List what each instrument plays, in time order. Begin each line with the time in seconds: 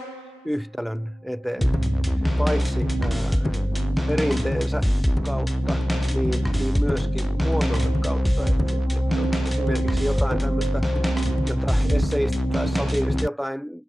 Already playing: analog synth pad C4
1.61 wobble bass C2, analog synth pad C4, kick, closed hi-hat, sub drop
1.73 high bongo, high conga, low conga
1.83 closed hi-hat
2.04 closed hi-hat
2.25 wobble bass C2, snare, high conga
2.38 high bongo
2.47 snare, closed hi-hat
2.60 closed hi-hat
2.65 closed hi-hat
2.68 closed hi-hat
2.82 high conga
2.90 closed hi-hat
3.02 kick, cross-stick
3.11 wobble bass G1, open hi-hat, low conga
3.32 kick, closed hi-hat
3.45 high bongo, high conga, low conga
3.54 closed hi-hat
3.75 closed hi-hat
3.96 wobble bass C2, snare, high conga
4.09 high bongo
4.18 snare, closed hi-hat
4.31 cross-stick, closed hi-hat
4.37 closed hi-hat, low conga
4.40 closed hi-hat
4.52 high conga
4.61 closed hi-hat
4.82 wobble bass G1, kick, open hi-hat
5.04 wobble bass C2, kick, closed hi-hat
5.17 high bongo, high conga, low conga
5.25 closed hi-hat
5.47 closed hi-hat
5.68 wobble bass C2, snare, high conga
5.81 high bongo
5.90 snare, closed hi-hat
6.03 closed hi-hat
6.08 closed hi-hat
6.11 closed hi-hat
6.25 high conga
6.33 closed hi-hat
6.45 kick, cross-stick
6.53 wobble bass G1, open hi-hat, low conga
6.75 kick, closed hi-hat
6.89 high bongo, high conga, low conga
6.97 closed hi-hat
7.18 closed hi-hat
7.40 wobble bass C2, snare, high conga
7.53 high bongo
7.61 snare, closed hi-hat
7.74 cross-stick, closed hi-hat
7.80 closed hi-hat
7.83 closed hi-hat, low conga
7.95 high conga
8.04 wobble bass C2, closed hi-hat
8.25 kick, open hi-hat
8.47 wobble bass C2, kick, closed hi-hat
8.59 high bongo, high conga, low conga
8.68 closed hi-hat
8.90 closed hi-hat
9.11 wobble bass C2, snare, high conga
9.24 high bongo
9.33 snare, closed hi-hat
9.46 closed hi-hat
9.47 closed hi-hat
9.51 closed hi-hat
9.54 closed hi-hat
9.67 high conga
9.75 closed hi-hat
9.88 kick, cross-stick
9.97 wobble bass G1, open hi-hat, low conga
10.18 kick, closed hi-hat
10.31 high bongo, high conga, low conga
10.40 closed hi-hat
10.61 closed hi-hat
10.82 wobble bass C2, snare, high conga
10.96 high bongo
11.04 snare, closed hi-hat
11.17 cross-stick, closed hi-hat
11.18 closed hi-hat
11.23 closed hi-hat
11.26 closed hi-hat, low conga
11.38 high conga
11.47 closed hi-hat
11.68 wobble bass G1, kick, open hi-hat
11.90 wobble bass C2, kick, closed hi-hat
12.02 high bongo, high conga, low conga
12.11 closed hi-hat
12.33 closed hi-hat
12.54 wobble bass C2, snare, high conga
12.66 high bongo
12.75 snare, closed hi-hat
12.88 closed hi-hat
12.94 closed hi-hat
12.97 closed hi-hat
13.10 high conga
13.18 closed hi-hat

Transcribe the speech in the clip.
yhtälön eteen, paitsi ää, äh, perinteensä kautta, niin, niin myöskin muotonsa kautta. Et, et, et, esimerkiksi jotain tämmöistä jotain esseistä tai satiirista, jotain